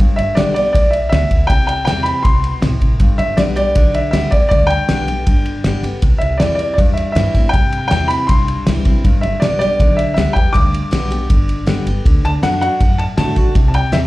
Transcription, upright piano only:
0, 0, Header, 1, 2, 480
1, 0, Start_track
1, 0, Key_signature, 1, "major"
1, 0, Tempo, 376884
1, 1899, Time_signature, 4, 2, 24, 8
1, 17911, End_track
2, 0, Start_track
2, 0, Title_t, "Upright piano"
2, 0, Program_c, 0, 0
2, 207, Note_on_c, 0, 76, 87
2, 448, Note_on_c, 0, 74, 87
2, 461, Note_off_c, 0, 76, 0
2, 673, Note_off_c, 0, 74, 0
2, 692, Note_on_c, 0, 74, 90
2, 909, Note_off_c, 0, 74, 0
2, 928, Note_on_c, 0, 74, 82
2, 1154, Note_on_c, 0, 76, 75
2, 1181, Note_off_c, 0, 74, 0
2, 1375, Note_off_c, 0, 76, 0
2, 1394, Note_on_c, 0, 76, 94
2, 1874, Note_on_c, 0, 79, 106
2, 1901, Note_off_c, 0, 76, 0
2, 2109, Note_off_c, 0, 79, 0
2, 2128, Note_on_c, 0, 79, 96
2, 2337, Note_off_c, 0, 79, 0
2, 2356, Note_on_c, 0, 79, 100
2, 2585, Note_on_c, 0, 83, 102
2, 2616, Note_off_c, 0, 79, 0
2, 2836, Note_on_c, 0, 84, 88
2, 2851, Note_off_c, 0, 83, 0
2, 3294, Note_off_c, 0, 84, 0
2, 4050, Note_on_c, 0, 76, 90
2, 4289, Note_on_c, 0, 74, 84
2, 4304, Note_off_c, 0, 76, 0
2, 4353, Note_off_c, 0, 74, 0
2, 4536, Note_on_c, 0, 74, 91
2, 5026, Note_on_c, 0, 76, 77
2, 5036, Note_off_c, 0, 74, 0
2, 5216, Note_off_c, 0, 76, 0
2, 5235, Note_on_c, 0, 76, 93
2, 5487, Note_on_c, 0, 74, 89
2, 5499, Note_off_c, 0, 76, 0
2, 5696, Note_off_c, 0, 74, 0
2, 5715, Note_on_c, 0, 74, 99
2, 5945, Note_on_c, 0, 79, 114
2, 5979, Note_off_c, 0, 74, 0
2, 7359, Note_off_c, 0, 79, 0
2, 7876, Note_on_c, 0, 76, 85
2, 8116, Note_off_c, 0, 76, 0
2, 8119, Note_on_c, 0, 74, 82
2, 8322, Note_off_c, 0, 74, 0
2, 8341, Note_on_c, 0, 74, 84
2, 8560, Note_off_c, 0, 74, 0
2, 8579, Note_on_c, 0, 74, 83
2, 8643, Note_off_c, 0, 74, 0
2, 8832, Note_on_c, 0, 76, 71
2, 9052, Note_off_c, 0, 76, 0
2, 9071, Note_on_c, 0, 76, 84
2, 9542, Note_on_c, 0, 79, 109
2, 9589, Note_off_c, 0, 76, 0
2, 10013, Note_off_c, 0, 79, 0
2, 10032, Note_on_c, 0, 79, 107
2, 10289, Note_on_c, 0, 83, 114
2, 10302, Note_off_c, 0, 79, 0
2, 10531, Note_on_c, 0, 84, 93
2, 10550, Note_off_c, 0, 83, 0
2, 10990, Note_off_c, 0, 84, 0
2, 11733, Note_on_c, 0, 76, 80
2, 11970, Note_on_c, 0, 74, 88
2, 11992, Note_off_c, 0, 76, 0
2, 12194, Note_off_c, 0, 74, 0
2, 12213, Note_on_c, 0, 74, 110
2, 12692, Note_on_c, 0, 76, 81
2, 12719, Note_off_c, 0, 74, 0
2, 12898, Note_off_c, 0, 76, 0
2, 12917, Note_on_c, 0, 76, 90
2, 13159, Note_on_c, 0, 79, 95
2, 13183, Note_off_c, 0, 76, 0
2, 13398, Note_off_c, 0, 79, 0
2, 13407, Note_on_c, 0, 86, 111
2, 15045, Note_off_c, 0, 86, 0
2, 15600, Note_on_c, 0, 81, 106
2, 15664, Note_off_c, 0, 81, 0
2, 15828, Note_on_c, 0, 78, 100
2, 16045, Note_off_c, 0, 78, 0
2, 16064, Note_on_c, 0, 78, 114
2, 16537, Note_on_c, 0, 81, 92
2, 16559, Note_off_c, 0, 78, 0
2, 16600, Note_off_c, 0, 81, 0
2, 16779, Note_on_c, 0, 81, 97
2, 17227, Note_off_c, 0, 81, 0
2, 17425, Note_on_c, 0, 81, 69
2, 17494, Note_off_c, 0, 81, 0
2, 17508, Note_on_c, 0, 79, 92
2, 17735, Note_on_c, 0, 76, 95
2, 17751, Note_off_c, 0, 79, 0
2, 17799, Note_off_c, 0, 76, 0
2, 17911, End_track
0, 0, End_of_file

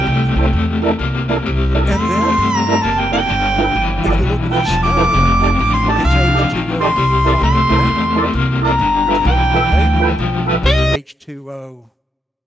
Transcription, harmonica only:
0, 0, Header, 1, 2, 480
1, 0, Start_track
1, 0, Tempo, 459418
1, 1519, Time_signature, 4, 2, 24, 8
1, 11447, End_track
2, 0, Start_track
2, 0, Title_t, "Harmonica"
2, 0, Program_c, 0, 22
2, 0, Note_on_c, 0, 79, 108
2, 372, Note_off_c, 0, 79, 0
2, 2005, Note_on_c, 0, 84, 103
2, 2684, Note_off_c, 0, 84, 0
2, 2684, Note_on_c, 0, 82, 103
2, 2952, Note_on_c, 0, 81, 95
2, 2967, Note_off_c, 0, 82, 0
2, 3125, Note_on_c, 0, 79, 91
2, 3140, Note_off_c, 0, 81, 0
2, 3267, Note_off_c, 0, 79, 0
2, 3273, Note_on_c, 0, 79, 106
2, 4209, Note_off_c, 0, 79, 0
2, 4714, Note_on_c, 0, 79, 92
2, 4883, Note_on_c, 0, 81, 94
2, 4899, Note_off_c, 0, 79, 0
2, 5038, Note_off_c, 0, 81, 0
2, 5046, Note_on_c, 0, 86, 112
2, 5975, Note_off_c, 0, 86, 0
2, 5994, Note_on_c, 0, 84, 97
2, 6158, Note_on_c, 0, 81, 96
2, 6174, Note_off_c, 0, 84, 0
2, 6311, Note_off_c, 0, 81, 0
2, 6317, Note_on_c, 0, 77, 109
2, 6785, Note_off_c, 0, 77, 0
2, 7113, Note_on_c, 0, 84, 103
2, 7737, Note_off_c, 0, 84, 0
2, 7771, Note_on_c, 0, 84, 125
2, 8697, Note_off_c, 0, 84, 0
2, 9034, Note_on_c, 0, 82, 109
2, 9657, Note_off_c, 0, 82, 0
2, 9686, Note_on_c, 0, 79, 108
2, 10614, Note_off_c, 0, 79, 0
2, 11447, End_track
0, 0, End_of_file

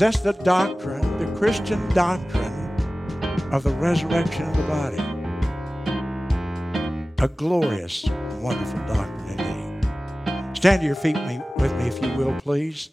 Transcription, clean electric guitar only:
0, 0, Header, 1, 2, 480
1, 0, Start_track
1, 0, Key_signature, -4, "minor"
1, 0, Tempo, 879765
1, 560, Time_signature, 4, 2, 24, 8
1, 6766, End_track
2, 0, Start_track
2, 0, Title_t, "Clean electric guitar"
2, 0, Program_c, 0, 27
2, 320, Note_on_c, 0, 60, 81
2, 323, Note_on_c, 0, 63, 93
2, 326, Note_on_c, 0, 68, 96
2, 328, Note_on_c, 0, 72, 97
2, 384, Note_off_c, 0, 60, 0
2, 385, Note_off_c, 0, 63, 0
2, 387, Note_off_c, 0, 68, 0
2, 388, Note_off_c, 0, 72, 0
2, 800, Note_on_c, 0, 56, 92
2, 804, Note_on_c, 0, 63, 87
2, 806, Note_on_c, 0, 67, 84
2, 809, Note_on_c, 0, 72, 94
2, 864, Note_off_c, 0, 56, 0
2, 866, Note_off_c, 0, 63, 0
2, 867, Note_off_c, 0, 67, 0
2, 868, Note_off_c, 0, 72, 0
2, 1279, Note_on_c, 0, 56, 80
2, 1282, Note_on_c, 0, 63, 88
2, 1284, Note_on_c, 0, 67, 78
2, 1287, Note_on_c, 0, 72, 91
2, 1343, Note_off_c, 0, 56, 0
2, 1345, Note_off_c, 0, 63, 0
2, 1346, Note_off_c, 0, 67, 0
2, 1347, Note_off_c, 0, 72, 0
2, 1757, Note_on_c, 0, 56, 89
2, 1761, Note_on_c, 0, 63, 90
2, 1764, Note_on_c, 0, 67, 97
2, 1767, Note_on_c, 0, 72, 100
2, 1822, Note_off_c, 0, 56, 0
2, 1824, Note_off_c, 0, 63, 0
2, 1826, Note_off_c, 0, 67, 0
2, 1827, Note_off_c, 0, 72, 0
2, 2237, Note_on_c, 0, 56, 89
2, 2241, Note_on_c, 0, 63, 90
2, 2244, Note_on_c, 0, 67, 90
2, 2245, Note_on_c, 0, 72, 98
2, 2302, Note_off_c, 0, 56, 0
2, 2304, Note_off_c, 0, 63, 0
2, 2306, Note_off_c, 0, 67, 0
2, 2306, Note_off_c, 0, 72, 0
2, 2718, Note_on_c, 0, 56, 90
2, 2721, Note_on_c, 0, 63, 83
2, 2724, Note_on_c, 0, 65, 86
2, 2726, Note_on_c, 0, 72, 96
2, 2783, Note_off_c, 0, 56, 0
2, 2784, Note_off_c, 0, 63, 0
2, 2786, Note_off_c, 0, 65, 0
2, 2787, Note_off_c, 0, 72, 0
2, 3199, Note_on_c, 0, 56, 81
2, 3203, Note_on_c, 0, 63, 88
2, 3205, Note_on_c, 0, 65, 93
2, 3209, Note_on_c, 0, 72, 99
2, 3263, Note_off_c, 0, 56, 0
2, 3266, Note_off_c, 0, 63, 0
2, 3266, Note_off_c, 0, 65, 0
2, 3268, Note_off_c, 0, 72, 0
2, 3678, Note_on_c, 0, 56, 83
2, 3681, Note_on_c, 0, 63, 89
2, 3684, Note_on_c, 0, 65, 91
2, 3687, Note_on_c, 0, 72, 108
2, 3743, Note_off_c, 0, 56, 0
2, 3744, Note_off_c, 0, 63, 0
2, 3746, Note_off_c, 0, 65, 0
2, 3747, Note_off_c, 0, 72, 0
2, 4158, Note_on_c, 0, 56, 82
2, 4161, Note_on_c, 0, 63, 97
2, 4164, Note_on_c, 0, 65, 92
2, 4166, Note_on_c, 0, 72, 96
2, 4223, Note_off_c, 0, 56, 0
2, 4224, Note_off_c, 0, 63, 0
2, 4226, Note_off_c, 0, 65, 0
2, 4227, Note_off_c, 0, 72, 0
2, 4639, Note_on_c, 0, 55, 81
2, 4643, Note_on_c, 0, 63, 82
2, 4646, Note_on_c, 0, 65, 85
2, 4647, Note_on_c, 0, 72, 87
2, 4703, Note_off_c, 0, 55, 0
2, 4705, Note_off_c, 0, 63, 0
2, 4707, Note_off_c, 0, 65, 0
2, 4708, Note_off_c, 0, 72, 0
2, 5120, Note_on_c, 0, 55, 81
2, 5124, Note_on_c, 0, 63, 84
2, 5126, Note_on_c, 0, 65, 92
2, 5130, Note_on_c, 0, 72, 99
2, 5184, Note_off_c, 0, 55, 0
2, 5186, Note_off_c, 0, 63, 0
2, 5187, Note_off_c, 0, 65, 0
2, 5189, Note_off_c, 0, 72, 0
2, 5600, Note_on_c, 0, 55, 84
2, 5603, Note_on_c, 0, 63, 87
2, 5605, Note_on_c, 0, 65, 100
2, 5608, Note_on_c, 0, 72, 101
2, 5664, Note_off_c, 0, 55, 0
2, 5666, Note_off_c, 0, 63, 0
2, 5667, Note_off_c, 0, 65, 0
2, 5668, Note_off_c, 0, 72, 0
2, 6082, Note_on_c, 0, 55, 91
2, 6086, Note_on_c, 0, 63, 97
2, 6088, Note_on_c, 0, 65, 98
2, 6090, Note_on_c, 0, 72, 93
2, 6146, Note_off_c, 0, 55, 0
2, 6147, Note_off_c, 0, 63, 0
2, 6149, Note_off_c, 0, 65, 0
2, 6150, Note_off_c, 0, 72, 0
2, 6561, Note_on_c, 0, 60, 93
2, 6565, Note_on_c, 0, 63, 90
2, 6568, Note_on_c, 0, 68, 94
2, 6569, Note_on_c, 0, 72, 103
2, 6625, Note_off_c, 0, 60, 0
2, 6627, Note_off_c, 0, 63, 0
2, 6628, Note_off_c, 0, 68, 0
2, 6629, Note_off_c, 0, 72, 0
2, 6766, End_track
0, 0, End_of_file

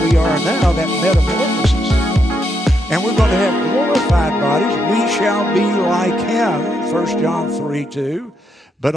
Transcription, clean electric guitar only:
0, 0, Header, 1, 3, 480
1, 0, Start_track
1, 0, Tempo, 512821
1, 1059, Time_signature, 4, 2, 24, 8
1, 8150, End_track
2, 0, Start_track
2, 0, Title_t, "Clean electric guitar"
2, 0, Program_c, 0, 27
2, 233, Note_on_c, 0, 69, 119
2, 237, Note_on_c, 0, 66, 88
2, 240, Note_on_c, 0, 61, 99
2, 339, Note_off_c, 0, 61, 0
2, 340, Note_off_c, 0, 66, 0
2, 340, Note_off_c, 0, 69, 0
2, 1192, Note_on_c, 0, 69, 88
2, 1196, Note_on_c, 0, 66, 64
2, 1201, Note_on_c, 0, 61, 75
2, 1486, Note_off_c, 0, 61, 0
2, 1486, Note_off_c, 0, 66, 0
2, 1487, Note_off_c, 0, 69, 0
2, 1780, Note_on_c, 0, 68, 77
2, 1784, Note_on_c, 0, 66, 62
2, 1788, Note_on_c, 0, 61, 70
2, 1967, Note_off_c, 0, 61, 0
2, 1968, Note_off_c, 0, 66, 0
2, 1968, Note_off_c, 0, 68, 0
2, 2152, Note_on_c, 0, 68, 121
2, 2155, Note_on_c, 0, 66, 86
2, 2159, Note_on_c, 0, 61, 85
2, 2259, Note_off_c, 0, 61, 0
2, 2259, Note_off_c, 0, 66, 0
2, 2260, Note_off_c, 0, 68, 0
2, 2962, Note_on_c, 0, 59, 75
2, 2974, Note_on_c, 0, 65, 68
2, 2987, Note_on_c, 0, 68, 67
2, 2999, Note_on_c, 0, 70, 86
2, 6916, Note_off_c, 0, 59, 0
2, 6928, Note_off_c, 0, 65, 0
2, 6941, Note_off_c, 0, 68, 0
2, 6953, Note_off_c, 0, 70, 0
2, 8150, End_track
3, 0, Start_track
3, 0, Title_t, "Muted clean electric guitar strokes"
3, 474, Note_on_c, 9, 29, 30
3, 567, Note_off_c, 9, 29, 0
3, 577, Note_on_c, 9, 29, 81
3, 670, Note_off_c, 9, 29, 0
3, 712, Note_on_c, 9, 29, 30
3, 806, Note_off_c, 9, 29, 0
3, 1056, Note_on_c, 9, 29, 110
3, 1150, Note_off_c, 9, 29, 0
3, 2394, Note_on_c, 9, 29, 30
3, 2488, Note_off_c, 9, 29, 0
3, 2499, Note_on_c, 9, 29, 82
3, 2593, Note_off_c, 9, 29, 0
3, 2634, Note_on_c, 9, 29, 27
3, 2727, Note_off_c, 9, 29, 0
3, 8150, End_track
0, 0, End_of_file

